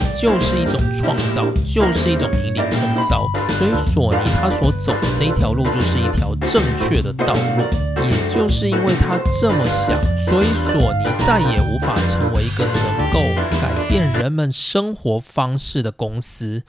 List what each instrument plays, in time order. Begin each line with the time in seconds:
0.02 fingered electric bass C2, electric slide guitar D5, kick, closed hi-hat
0.27 clean electric guitar C3 G3 A#3 E4, tonewheel organ D4 E4 G4 A#4, electric slide guitar C5, closed hi-hat
0.40 fingered electric bass C2, clean electric guitar C3 G3 A#3 E4, snare, closed hi-hat
0.65 fingered electric bass G2, tonewheel organ D4 E4 G4 A#4, electric slide guitar G4, snare, closed hi-hat
0.78 fingered electric bass A#2, electric slide guitar G4, kick, closed hi-hat
1.03 clean electric guitar C3 G3 A#3 E4, tonewheel organ D4 E4 G4 C5, closed hi-hat
1.17 fingered electric bass A2, clean electric guitar C3 G3 A#3 E4, snare, closed hi-hat
1.42 tonewheel organ D4 E4 G4 A#4, closed hi-hat
1.55 fingered electric bass C#2, kick, closed hi-hat
1.80 clean electric guitar C#3 G3 A#3 E4, tonewheel organ D#4 E4 G4 A#4, electric slide guitar A#4, closed hi-hat
1.94 fingered electric bass E2, clean electric guitar C#3 G3 A#3 E4, electric slide guitar C5, snare, closed hi-hat
2.19 tonewheel organ D#4 E4 G4 A#4, electric slide guitar C#5, closed hi-hat
2.33 fingered electric bass G2, kick, closed hi-hat
2.57 clean electric guitar C#3 G3 A#3 E4, tonewheel organ D#4 E4 G4 A#4, electric slide guitar D5, closed hi-hat
2.71 fingered electric bass A#2, clean electric guitar C#3 G3 A#3 E4, electric slide guitar G5, snare, closed hi-hat
2.95 tonewheel organ D#4 E4 G4 C5, electric slide guitar B5, closed hi-hat
3.10 fingered electric bass G1, kick, closed hi-hat
3.34 clean electric guitar G3 D4 F4 B4, tonewheel organ D4 F4 A4 B4, closed hi-hat
3.48 fingered electric bass G1, clean electric guitar G3 D4 F4 B4, snare, closed hi-hat
3.72 fingered electric bass D2, tonewheel organ D4 F4 A4 B4, closed hi-hat
3.87 fingered electric bass F2, kick, closed hi-hat
4.11 clean electric guitar G3 D4 F4 B4, tonewheel organ D4 F4 A4 D5, electric slide guitar B4 G5, closed hi-hat
4.25 fingered electric bass E2, clean electric guitar G3 D4 F4 B4, electric slide guitar D5 F5, snare, closed hi-hat
4.49 tonewheel organ D4 F4 A4 D5, electric slide guitar B4 D5, closed hi-hat
4.63 fingered electric bass G1, electric slide guitar B4, kick, closed hi-hat
4.88 clean electric guitar G3 D4 F4 B4, tonewheel organ D4 F4 A4 D5, closed hi-hat
5.01 fingered electric bass B1, clean electric guitar G3 D4 F4 B4, snare, closed hi-hat
5.26 tonewheel organ D4 F4 A4 B4, closed hi-hat
5.41 fingered electric bass D2, kick, closed hi-hat
5.65 clean electric guitar G3 D4 F4 B4, tonewheel organ D4 F4 A4 B4, closed hi-hat
5.78 fingered electric bass F2, clean electric guitar G3 D4 F4 B4, snare, closed hi-hat
6.03 tonewheel organ D4 F4 A4 D5, closed hi-hat
6.17 fingered electric bass D2, kick, closed hi-hat
6.42 clean electric guitar D3 A3 C4 F#4, tonewheel organ E4 F#4 A4 C5, closed hi-hat
6.56 fingered electric bass D2, clean electric guitar D3 A3 C4 F#4, snare, closed hi-hat
6.80 fingered electric bass A2, tonewheel organ E4 F#4 A4 C5, closed hi-hat
6.95 fingered electric bass C3, kick, closed hi-hat
7.19 clean electric guitar D3 A3 C4 F#4, tonewheel organ E4 F#4 A4 C5, electric slide guitar D5 F5, closed hi-hat
7.33 fingered electric bass B2, clean electric guitar D3 A3 C4 F#4, electric slide guitar D5 F5, snare, closed hi-hat
7.57 tonewheel organ E4 F#4 A4 C5, electric slide guitar A#4 D5, closed hi-hat
7.72 fingered electric bass D2, electric slide guitar D5, kick, closed hi-hat
7.96 clean electric guitar D3 A3 C4 F#4, tonewheel organ E4 F#4 A4 C5, closed hi-hat
8.10 fingered electric bass F#2, clean electric guitar D3 A3 C4 F#4, snare, closed hi-hat
8.34 tonewheel organ E4 F#4 A4 B4, closed hi-hat
8.49 fingered electric bass A2, kick, closed hi-hat
8.72 clean electric guitar D3 A3 C4 F#4, tonewheel organ E4 F#4 A4 B4, closed hi-hat
8.86 fingered electric bass C3, clean electric guitar D3 A3 C4 F#4, snare, closed hi-hat
9.10 tonewheel organ E4 F#4 A4 B4, electric slide guitar C5, closed hi-hat
9.25 fingered electric bass G1, kick, closed hi-hat
9.49 clean electric guitar G3 D4 F4 B4, tonewheel organ D4 F4 A4 B4, electric slide guitar D5, closed hi-hat
9.64 fingered electric bass G1, clean electric guitar G3 D4 F4 B4, electric slide guitar F5, snare, closed hi-hat
9.87 fingered electric bass D2, tonewheel organ D4 F4 A4 B4, snare, closed hi-hat
9.92 electric slide guitar D5
10.02 fingered electric bass F2, electric slide guitar D5, kick, closed hi-hat
10.27 clean electric guitar G3 D4 F4 B4, tonewheel organ D4 F4 A4 B4, closed hi-hat
10.41 fingered electric bass E2, clean electric guitar G3 D4 F4 B4, snare, closed hi-hat
10.65 tonewheel organ D4 F4 A4 B4, electric slide guitar D5, closed hi-hat
10.80 fingered electric bass G1, electric slide guitar F5, kick, closed hi-hat
11.04 clean electric guitar G3 D4 F4 B4, tonewheel organ D4 F4 A4 B4, electric slide guitar G5, closed hi-hat
11.18 fingered electric bass B1, clean electric guitar G3 D4 F4 B4, electric slide guitar A#5, snare, closed hi-hat
11.43 tonewheel organ D4 F4 A4 D5, electric slide guitar G5, closed hi-hat
11.57 fingered electric bass D2, kick, closed hi-hat
11.82 clean electric guitar G3 D4 F4 B4, tonewheel organ D4 F4 A4 B4, closed hi-hat
11.96 fingered electric bass F2, clean electric guitar G3 D4 F4 B4, snare, closed hi-hat
12.21 tonewheel organ D4 F4 A4 B4, closed hi-hat
12.35 fingered electric bass G1, kick, crash
12.59 clean electric guitar G3 D4 F4 B4, tonewheel organ D4 F4 A4 B4, ride
12.73 fingered electric bass G1, clean electric guitar G3 D4 F4 B4, harmonica A4, snare, ride
12.98 fingered electric bass D2, tonewheel organ D4 F4 A4 D5, harmonica G4, ride
13.13 fingered electric bass F2, kick, ride
13.37 clean electric guitar G3 D4 F4 B4, tonewheel organ D4 F4 A4 B4, harmonica E4, ride
13.51 fingered electric bass E2, clean electric guitar G3 D4 F4 B4, snare, ride
13.75 tonewheel organ D4 F4 A4 D5, harmonica D4, ride
13.90 fingered electric bass G1, harmonica E4, kick, ride
14.14 clean electric guitar G3 D4 F4 B4, tonewheel organ D4 F4 A4 D5, harmonica D4, ride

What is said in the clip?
就是一种创造，就是一种引领风骚，所以索尼他所走的这一条路，就是一条正确的道路。也就是因为他这么想，所以索尼再也无法成为一个能够改变人们生活方式的公司。